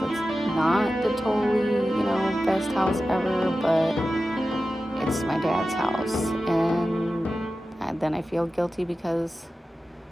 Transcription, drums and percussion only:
2.87 frame drum
3.42 frame drum
3.97 frame drum
4.51 frame drum
5.07 frame drum
5.60 frame drum
6.14 frame drum
6.52 frame drum
6.69 frame drum
7.25 frame drum

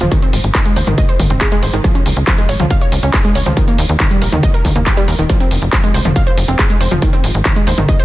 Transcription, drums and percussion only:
0.01 closed hi-hat, mid tom
0.12 kick, closed hi-hat
0.22 closed hi-hat
0.33 open hi-hat
0.44 closed hi-hat
0.55 kick, clap, closed hi-hat
0.66 closed hi-hat
0.76 open hi-hat
0.87 closed hi-hat, mid tom
0.98 kick, closed hi-hat
1.09 closed hi-hat
1.19 kick, open hi-hat, mid tom
1.30 closed hi-hat
1.41 kick, clap, closed hi-hat
1.52 closed hi-hat
1.63 open hi-hat
1.73 closed hi-hat
1.84 kick, closed hi-hat
1.95 closed hi-hat
2.06 open hi-hat
2.17 closed hi-hat
2.27 kick, clap, closed hi-hat
2.38 closed hi-hat
2.49 open hi-hat
2.60 closed hi-hat, mid tom
2.70 kick, closed hi-hat
2.81 closed hi-hat
2.92 open hi-hat
3.03 closed hi-hat
3.14 kick, clap, closed hi-hat
3.24 closed hi-hat
3.35 open hi-hat
3.46 closed hi-hat, mid tom
3.57 kick, closed hi-hat
3.68 closed hi-hat
3.78 open hi-hat
3.89 closed hi-hat
4.00 kick, clap, closed hi-hat
4.11 closed hi-hat
4.22 open hi-hat
4.32 closed hi-hat, mid tom
4.43 kick, closed hi-hat
4.54 closed hi-hat
4.65 kick, open hi-hat, mid tom
4.76 closed hi-hat
4.86 kick, clap, closed hi-hat
4.97 closed hi-hat
5.08 open hi-hat
5.19 closed hi-hat
5.29 kick, closed hi-hat
5.40 closed hi-hat
5.51 open hi-hat
5.62 closed hi-hat
5.73 kick, clap, closed hi-hat
5.83 closed hi-hat
5.94 open hi-hat
6.05 closed hi-hat, mid tom
6.16 kick, closed hi-hat
6.27 closed hi-hat
6.37 open hi-hat
6.48 closed hi-hat
6.59 kick, clap, closed hi-hat
6.70 closed hi-hat
6.81 open hi-hat
6.91 closed hi-hat, mid tom
7.02 kick, closed hi-hat
7.13 closed hi-hat
7.24 open hi-hat
7.35 closed hi-hat
7.45 kick, clap, closed hi-hat
7.56 closed hi-hat
7.67 open hi-hat
7.78 closed hi-hat, mid tom
7.89 kick, closed hi-hat
7.99 closed hi-hat

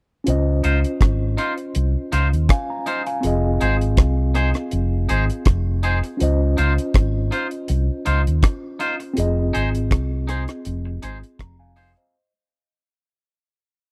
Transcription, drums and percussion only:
0.27 closed hi-hat
0.64 closed hi-hat
0.84 closed hi-hat
1.01 kick, cross-stick, closed hi-hat
1.38 closed hi-hat
1.58 closed hi-hat
1.75 closed hi-hat
2.12 closed hi-hat
2.33 closed hi-hat
2.49 kick, cross-stick, closed hi-hat
2.86 closed hi-hat
3.06 closed hi-hat
3.23 closed hi-hat
3.61 closed hi-hat
3.81 closed hi-hat
3.97 kick, cross-stick, closed hi-hat
4.35 cross-stick, closed hi-hat
4.54 cross-stick, closed hi-hat
4.71 closed hi-hat
5.09 closed hi-hat
5.30 closed hi-hat
5.45 kick, cross-stick, closed hi-hat
5.83 closed hi-hat
6.04 closed hi-hat
6.20 closed hi-hat
6.58 closed hi-hat
6.78 closed hi-hat
6.94 kick, cross-stick, closed hi-hat
7.32 closed hi-hat
7.51 closed hi-hat
7.68 closed hi-hat
8.06 closed hi-hat
8.27 closed hi-hat
8.43 kick, cross-stick, closed hi-hat
8.80 closed hi-hat
9.00 closed hi-hat
9.17 closed hi-hat
9.55 closed hi-hat
9.75 closed hi-hat
9.91 kick, cross-stick, closed hi-hat
10.29 cross-stick, closed hi-hat
10.48 cross-stick, closed hi-hat
10.65 closed hi-hat
11.03 closed hi-hat
11.23 closed hi-hat
11.39 kick, cross-stick, closed hi-hat
11.76 open hi-hat
11.97 closed hi-hat

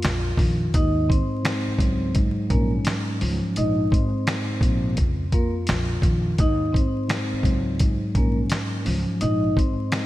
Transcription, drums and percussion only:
0.03 snare, closed hi-hat
0.37 kick, open hi-hat
0.74 kick, closed hi-hat
1.10 kick, closed hi-hat
1.45 snare, closed hi-hat
1.79 kick, closed hi-hat
2.15 kick, closed hi-hat
2.50 kick, closed hi-hat
2.85 snare, closed hi-hat
3.21 open hi-hat
3.56 closed hi-hat
3.92 kick, closed hi-hat
4.27 snare, closed hi-hat
4.61 kick, closed hi-hat
4.97 kick, closed hi-hat
5.32 kick, closed hi-hat
5.67 snare, closed hi-hat
6.02 kick, closed hi-hat
6.38 kick, closed hi-hat
6.74 kick, closed hi-hat
7.09 snare, closed hi-hat
7.43 kick, closed hi-hat
7.79 kick, closed hi-hat
8.15 kick, closed hi-hat
8.50 snare, closed hi-hat
8.86 open hi-hat
9.21 closed hi-hat
9.57 kick, closed hi-hat
9.92 snare, closed hi-hat

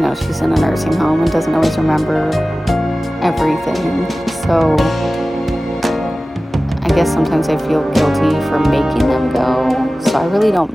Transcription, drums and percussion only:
0.21 kick, closed hi-hat
0.56 kick, closed hi-hat
0.92 closed hi-hat
1.26 kick, closed hi-hat
1.63 snare, closed hi-hat
1.98 closed hi-hat
2.32 closed hi-hat
2.67 kick, closed hi-hat
3.03 closed hi-hat
3.37 kick, closed hi-hat
3.74 snare
4.09 snare
4.27 snare
4.43 floor tom
4.61 floor tom
4.78 kick, crash
5.14 ride
5.48 kick, ride
5.84 snare, clap
6.36 mid tom
6.54 mid tom
6.72 floor tom
6.89 kick, ride
7.25 ride
7.59 ride
7.95 snare, ride
8.30 ride
8.65 kick, ride
9.00 kick, ride
9.36 ride
9.70 ride
10.06 snare, ride
10.41 ride

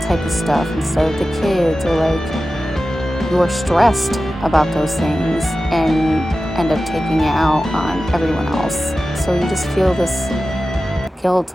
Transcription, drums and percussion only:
0.09 kick, crash
0.32 kick
0.54 snare, crash
0.98 kick, crash
1.43 snare, crash
1.87 kick, crash
2.10 kick
2.33 snare, crash
2.77 kick, crash
3.20 snare, crash
3.65 kick, crash
3.87 kick
4.10 snare, crash
4.54 kick, crash
4.98 snare, crash
5.43 kick, crash
5.65 kick
5.87 snare, crash
6.30 kick, crash
6.75 snare, crash
7.20 kick, crash
7.42 kick
7.64 snare, crash
8.07 kick, crash
8.52 snare, crash
8.97 kick, crash
9.20 kick
9.41 snare, crash
9.86 kick, crash
10.30 snare, crash
10.74 kick, crash
10.96 kick

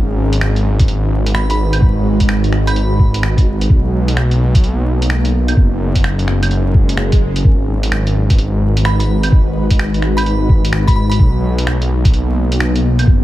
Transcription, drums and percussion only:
0.33 closed hi-hat
0.41 finger snap, claves
0.56 closed hi-hat
0.79 kick, closed hi-hat
0.88 closed hi-hat
1.26 closed hi-hat
1.35 finger snap
1.50 closed hi-hat
1.73 closed hi-hat, claves
1.82 kick
2.20 kick, closed hi-hat
2.29 finger snap, claves
2.44 closed hi-hat
2.52 finger snap
2.67 closed hi-hat, claves
2.76 closed hi-hat
2.99 kick
3.14 closed hi-hat
3.23 finger snap
3.38 kick, closed hi-hat
3.61 closed hi-hat
3.70 kick
4.08 closed hi-hat
4.17 finger snap, claves
4.31 closed hi-hat
4.55 kick, closed hi-hat
4.64 closed hi-hat
5.02 closed hi-hat
5.10 finger snap
5.25 closed hi-hat
5.48 closed hi-hat, claves
5.57 kick
5.95 kick, closed hi-hat
6.04 finger snap, claves
6.19 closed hi-hat
6.28 finger snap
6.43 closed hi-hat, claves
6.51 closed hi-hat
6.74 kick
6.89 closed hi-hat
6.97 finger snap
7.12 kick, closed hi-hat
7.36 closed hi-hat
7.45 kick
7.83 closed hi-hat
7.92 finger snap, claves
8.07 closed hi-hat
8.30 kick, closed hi-hat
8.38 closed hi-hat
8.77 closed hi-hat
8.85 finger snap
9.00 closed hi-hat
9.23 closed hi-hat, claves
9.32 kick
9.70 kick, closed hi-hat
9.79 finger snap, claves
9.94 closed hi-hat
10.02 finger snap
10.18 closed hi-hat, claves
10.26 closed hi-hat
10.49 kick
10.65 closed hi-hat
10.73 finger snap
10.88 kick, closed hi-hat
11.12 closed hi-hat
11.19 kick
11.58 closed hi-hat
11.67 finger snap, claves
11.82 closed hi-hat
12.05 kick, closed hi-hat
12.14 closed hi-hat
12.52 closed hi-hat
12.60 finger snap
12.76 closed hi-hat
12.99 closed hi-hat, claves
13.07 kick

